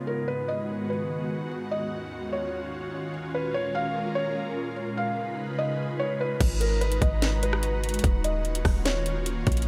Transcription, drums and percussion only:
6.41 kick, closed hi-hat, crash
6.61 closed hi-hat
6.81 closed hi-hat
6.92 closed hi-hat
7.02 kick, closed hi-hat
7.22 snare, closed hi-hat
7.43 closed hi-hat
7.53 cross-stick
7.63 closed hi-hat
7.84 closed hi-hat
7.89 closed hi-hat
7.94 closed hi-hat
7.99 closed hi-hat
8.04 kick, closed hi-hat
8.24 closed hi-hat
8.45 closed hi-hat
8.55 closed hi-hat
8.65 kick, cross-stick, open hi-hat
8.86 snare, closed hi-hat
9.06 closed hi-hat
9.26 closed hi-hat
9.47 kick, closed hi-hat
9.52 closed hi-hat
9.57 closed hi-hat
9.62 closed hi-hat

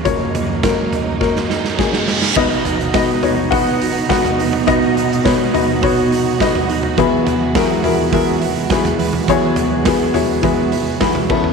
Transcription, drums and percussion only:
0.05 kick, closed hi-hat
0.35 closed hi-hat, floor tom
0.63 kick, snare, closed hi-hat
0.93 closed hi-hat, floor tom
1.21 kick, snare
1.36 snare
1.50 snare
1.65 snare
1.79 kick, snare
1.93 snare
2.08 snare
2.22 snare
2.36 kick, crash
2.51 open hi-hat
2.65 floor tom, hi-hat pedal, open hi-hat
2.80 hi-hat pedal
2.94 kick, snare, hi-hat pedal, open hi-hat
3.23 floor tom, hi-hat pedal, open hi-hat
3.52 kick, hi-hat pedal, open hi-hat
3.81 hi-hat pedal, open hi-hat
3.96 open hi-hat
4.10 kick, snare, hi-hat pedal, open hi-hat
4.25 floor tom, hi-hat pedal
4.39 hi-hat pedal, open hi-hat
4.53 floor tom
4.68 kick, hi-hat pedal, open hi-hat
4.82 open hi-hat
4.97 hi-hat pedal, open hi-hat
5.12 hi-hat pedal
5.25 kick, snare, hi-hat pedal, open hi-hat
5.54 floor tom, hi-hat pedal, open hi-hat
5.83 kick, hi-hat pedal, open hi-hat
6.12 hi-hat pedal, open hi-hat
6.40 kick, snare, hi-hat pedal, open hi-hat
6.55 floor tom
6.69 hi-hat pedal, open hi-hat
6.83 floor tom
6.97 kick, hi-hat pedal, open hi-hat
7.26 floor tom, hi-hat pedal, open hi-hat
7.55 kick, snare, hi-hat pedal, open hi-hat
7.84 floor tom, hi-hat pedal, open hi-hat
8.12 kick, hi-hat pedal, open hi-hat
8.41 hi-hat pedal, open hi-hat
8.56 open hi-hat
8.70 kick, snare, hi-hat pedal, open hi-hat
8.85 floor tom, hi-hat pedal
8.99 hi-hat pedal, open hi-hat
9.13 floor tom
9.28 kick, hi-hat pedal, open hi-hat
9.56 floor tom, hi-hat pedal, open hi-hat
9.85 kick, snare, hi-hat pedal, open hi-hat
10.14 floor tom, hi-hat pedal, open hi-hat
10.43 kick, hi-hat pedal, open hi-hat
10.72 hi-hat pedal, open hi-hat
11.01 kick, snare, hi-hat pedal, open hi-hat
11.15 floor tom
11.29 kick, crash
11.44 floor tom

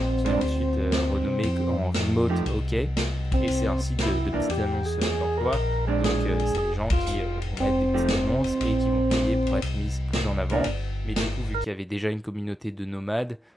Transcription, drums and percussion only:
0.26 ride
0.41 ride
0.92 snare, hi-hat pedal, ride
1.43 ride
1.94 snare, hi-hat pedal, ride
2.46 ride
2.97 snare, hi-hat pedal, ride
3.32 kick, ride
3.48 ride
3.99 snare, hi-hat pedal, ride
4.50 ride
5.01 snare, hi-hat pedal, ride
5.52 ride
6.04 snare, hi-hat pedal, ride
6.40 ride
6.55 ride
6.90 kick, ride
7.06 hi-hat pedal
7.42 ride
7.57 ride
8.08 snare, hi-hat pedal, ride
8.44 ride
8.61 ride
9.11 snare, hi-hat pedal, ride
9.47 ride
9.62 ride
10.13 snare, hi-hat pedal, ride
10.50 ride
10.64 ride
11.16 snare, hi-hat pedal, ride

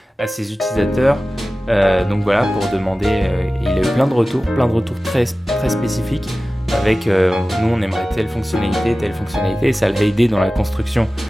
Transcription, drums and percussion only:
0.76 brush sweep, kick
1.37 snare, hi-hat pedal
1.99 brush sweep, kick
2.60 snare, hi-hat pedal
3.02 snare
3.21 brush sweep, kick
3.83 snare, hi-hat pedal
4.26 snare
4.43 brush sweep, kick
5.05 snare, hi-hat pedal
5.47 snare
5.66 brush sweep, kick
6.27 snare, hi-hat pedal
6.68 snare, ride
6.88 brush sweep
7.49 snare, hi-hat pedal
7.91 snare
8.11 brush sweep, kick
8.72 snare, hi-hat pedal
9.33 brush sweep, kick
9.96 snare, hi-hat pedal
10.56 brush sweep, kick
11.17 snare, hi-hat pedal

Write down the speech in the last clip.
à ses utilisateurs, euh, donc voilà, pour demander. Euh, il a eu plein de retours, plein de retours très très spécifiques. Avec nous, on aimerait telle fonctionnalité, telle fonctionnalité, ça l'a aidé dans la construction